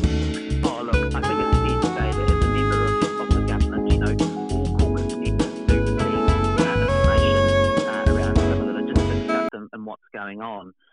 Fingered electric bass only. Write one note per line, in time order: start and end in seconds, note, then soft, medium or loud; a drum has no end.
0.04 0.28 D#2 loud
0.51 0.62 C#2 medium
0.94 1.18 C#2 medium
1.41 muted fingered electric bass stroke soft
1.53 1.77 B1 medium
2.00 2.11 C#2 medium
2.13 2.38 G1 medium
2.42 2.91 G#1 loud
3.31 3.56 G#1 medium
3.78 muted fingered electric bass stroke soft
3.90 4.15 G#1 medium
4.51 4.79 F1 medium
4.79 5.04 F#1 loud
5.26 5.37 G#1 medium
5.69 5.93 G#1 medium
6.15 muted fingered electric bass stroke soft
6.28 6.53 F#1 medium
6.75 6.86 G#1 medium
6.89 7.13 F1 medium
7.18 7.67 F#1 loud
8.06 8.31 F#1 medium
8.36 8.57 F#1 loud
8.96 9.17 F#1 loud